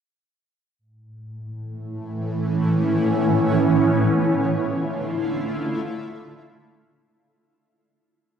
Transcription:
ambient pad
0.79 A2
1.42 E3
1.88 C#4
2.10 B3
3.91 D3
4.08 E4
4.18 F4
4.45 A3

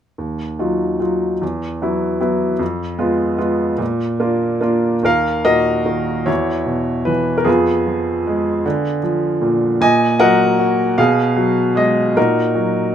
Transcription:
grand piano
0.18 D#2
0.59 F#3 D#4 F4
1.00 F#3 D#4 F4
1.42 E2
1.82 F#3 B3 E4
2.21 F#3 B3 E4
2.59 F2
2.98 G#3 B3 F4
3.38 G#3 B3 F4
3.78 A#2
4.20 A#3 D4 F4
4.61 A#3 D4 F4
5.03 D#2 A#4 F5
5.45 A#2 F#4 A#4 D#5
5.85 D#3
6.26 E2 E4 F#4 C#5
6.66 B2
7.05 E3 B4
7.38 A#4
7.45 F2 B3 F4 G#4
7.87 F3
8.27 G#3
8.66 D3
9.03 F3
9.42 A#2
9.81 A#2 D#5 G#5
10.20 F#3 A#4 D#5 F#5
10.59 F#4
10.98 B2 G#4 F5
11.37 F#3
11.75 G#3 D#5
12.15 A#2 D#4 F#4 A#4
12.55 F#3

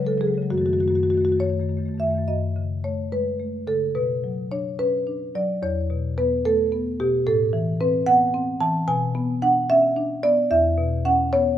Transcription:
marimba
0.00 C#3 F#3
0.05 C#3 G#3 A4
0.10 F#3 G#3
0.18 C#3 F#3 G#3 G#4
0.25 C#3 F#3 G#3
0.34 C#3 F#3 G#3
0.42 F#3 G#3
0.50 F#2 D#3 A3 F#4
0.58 F#2 D#3 A3 F#4
0.66 D#3 A3 F#4
0.71 F#2 A3 F#4
0.79 F#2 D#3 A3 F#4
0.87 F#2 D#3 A3 F#4
0.95 D#3 A3 F#4
1.01 F#2 F#4
1.05 D#3 A3
1.10 F#2 A3 F#4
1.15 D#3 F#4
1.21 F#2 D#3 A3
1.25 A3 F#4
1.32 F#2 D#3 F#4
1.37 F#2 A3 C#5
1.41 D#3
1.46 A3
1.50 F#2 D#3 A3
1.59 F#2 D#3 A3
1.68 F#2 D#3 A3
1.77 F#2 D#3 A3
1.85 F#2 D#3 A3
1.94 F#2 D#3 A3
2.00 A3 E5
2.07 F#2 D#3 A3
2.15 F#2 D#3 A3
2.28 F#2 D#5
2.56 C#3
2.84 A3 C#5
3.12 G#3 B4
3.40 A3
3.67 C#3 A4
3.95 B2 B4
4.24 F#3
4.52 D4 C#5
4.79 C#4 B4
5.07 D4
5.35 F#3 D5
5.62 E2 C#5
5.90 B2
6.18 B3 B4
6.45 A3 A4
6.72 B3
7.00 B2 G4
7.27 A2 A4
7.53 E3
7.81 C4 B4
8.06 B3 F#5
8.34 C4
8.60 E3 A5
8.88 B2 G#5
9.15 B3
9.42 D4 F#5
9.70 C#4 E5
9.96 D4
10.23 B3 D5
10.51 E2 E5
10.78 B2
11.05 C#4 F#5
11.33 B3 C#5

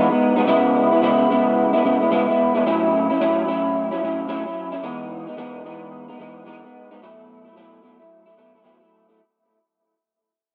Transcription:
clean electric guitar
0.10 G#3 B3 D#4
0.36 G#3 B3 D#4
0.47 C#3 G#3 B3 E4
0.91 G#3 B3 E4
1.02 C#3 G#3 B3 E4
1.30 C#3 G#3 B3 E4
1.73 G#3 B3 E4
1.84 C#3 G#3 B3 E4
2.00 G#3 B3 E4
2.11 C#3 G#3 B3 E4
2.28 G#3 B3 E4
2.54 G#3 B3 E4
2.66 A2 F#3 C#4 E4
3.10 F#3 C#4 E4
3.21 A2 F#3 C#4 E4
3.47 A2 F#3 C#4 E4
3.91 F#3 C#4 E4
4.02 A2 F#3 C#4 E4
4.28 A2 F#3 C#4 E4
4.45 F#3 C#4 E4
4.72 F#3 C#4 E4
4.83 E3 G#3 B3 D#4
5.27 G#3 B3 D#4
5.37 E3 G#3 B3 D#4
5.64 E3 G#3 B3 D#4
6.08 G#3 B3 D#4
6.19 E3 G#3 B3 D#4
6.45 E3 G#3 B3 D#4
6.62 G#3 B3 D#4
6.91 G#3 B3 D#4
7.02 B2 F#3 A3 E4
7.44 F#3 A3 E4
7.56 B2 F#3 A3 E4
7.82 B2 F#3 A3 E4
7.99 F#3 A3 E4
8.26 F#3 A3 E4
8.36 B2 F#3 A3 E4
8.54 F#3 A3 E4
8.64 B2 F#3 A3 E4
8.80 F#3 A3 E4
9.09 F#3 A3 E4

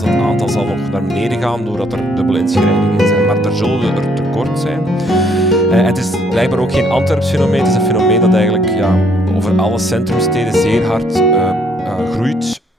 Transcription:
nylon-string guitar
0.04 A#2 C#3 G#3 C4 F4
0.48 G#4
0.67 C#3 G#3
1.10 F4
1.31 A#2
1.74 C4
1.93 C3
2.35 A#2
2.54 G#2 D#3 B3 F#4 G#4
2.99 B4
3.18 D#3 B3
3.64 G#4
3.81 C#3 F3 A#3 D#4
4.25 D#4
4.45 D#3
4.87 F3
5.06 F#2 F#3 G#3 D#4 F#4
5.51 A#4
5.71 F#3
6.14 G#4
6.31 C#3 A#4
6.74 C#5
6.96 F#2
7.37 G#2 A#4
7.58 A#2 F#3 G#3 D4 F#4
7.99 F#4
8.21 F#3
8.63 E4
8.83 F#2 D4
9.27 G#3
9.47 F#3
10.09 D#3 A#3 C#4 F#4
10.54 A#4
10.72 A#3 C#4
11.15 F#4
11.35 A#2
11.79 C#4
11.98 A#3

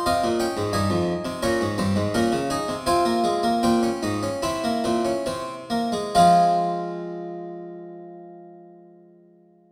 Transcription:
harpsichord
0.06 C3 C4 D#5 F5
0.24 A#2
0.40 C#4 G5
0.57 G#2
0.73 G2 D#4 G#5
0.90 F2
1.25 C3
1.43 A#2 C#4 C#5 A#5
1.61 G#2
1.78 G2 C4
1.96 G#2
2.14 A#2 C#4 A#4
2.32 C#3
2.50 D#4 G#4
2.68 C3
2.86 C3 C4 F4 G#5
3.05 A#3
3.24 G#3
3.43 A#3
3.63 A#2 C4 G5
3.83 C#4
4.03 G#2 D#4
4.23 C#4
4.42 C3 C4 E4
4.64 A#3
4.84 A#2 C4
5.05 C#4
5.26 C3 C4
5.70 A#3
5.92 G#3
6.15 F3 G#3 C4 F4 G#4 F5

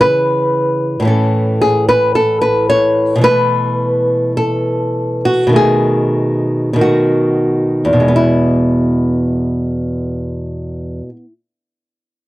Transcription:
nylon-string guitar
Already playing: C#3 E3 C#4
0.01 B4
1.00 A2 E3
1.05 C#4 A4
1.61 G#4
1.89 B4
2.15 A4
2.42 B4
2.70 C#5
3.16 B2 E3
3.21 A3 B4
4.37 A4
5.25 F#4
5.47 B2 D#3
5.53 A3 G#4
6.73 B2 D#3
6.79 A3 F#4
7.85 E2
7.93 B2
8.00 G#3
8.08 B3
8.16 E4

